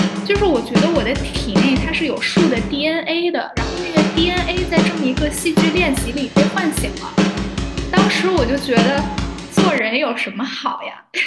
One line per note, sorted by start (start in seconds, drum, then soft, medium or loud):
0.16 closed hi-hat medium
0.35 kick loud
0.35 closed hi-hat medium
0.55 closed hi-hat medium
0.75 snare loud
0.75 closed hi-hat medium
0.96 kick medium
0.96 closed hi-hat medium
1.15 kick medium
1.15 closed hi-hat medium
1.35 kick medium
1.35 closed hi-hat medium
1.55 snare loud
1.55 closed hi-hat medium
1.76 kick loud
1.76 closed hi-hat medium
1.96 closed hi-hat medium
2.17 closed hi-hat medium
2.36 snare loud
2.36 closed hi-hat medium
2.57 kick medium
2.57 closed hi-hat medium
3.57 kick loud
3.57 crash medium
3.77 ride medium
3.97 snare loud
3.97 ride medium
4.17 kick medium
4.17 ride medium
4.37 kick medium
4.37 ride medium
4.57 kick medium
4.57 ride medium
4.77 snare loud
4.77 ride medium
4.97 ride medium
5.17 kick loud
5.17 ride medium
5.37 ride medium
5.57 snare loud
5.57 ride medium
5.77 kick medium
5.77 ride medium
5.97 kick loud
5.97 ride medium
6.17 ride medium
6.36 snare loud
6.36 ride medium
6.57 ride medium
6.77 kick loud
6.77 ride medium
6.97 ride medium
7.18 snare loud
7.18 ride medium
7.37 kick medium
7.37 ride medium
7.58 kick loud
7.58 ride medium
7.78 kick medium
7.78 ride medium
7.97 snare loud
7.97 ride medium
8.17 ride medium
8.37 kick loud
8.37 ride medium
8.57 ride medium
8.77 snare loud
8.77 ride medium
8.98 kick medium
8.98 ride medium
9.18 kick loud
9.18 ride medium
9.38 ride medium
9.57 snare loud
9.57 ride medium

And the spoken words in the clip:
就是我觉得我的体内它是有树的 DNA 的，然后那个 DNA 在这么一个戏剧练习里被唤醒了。当时我就觉得做人有什么好呀？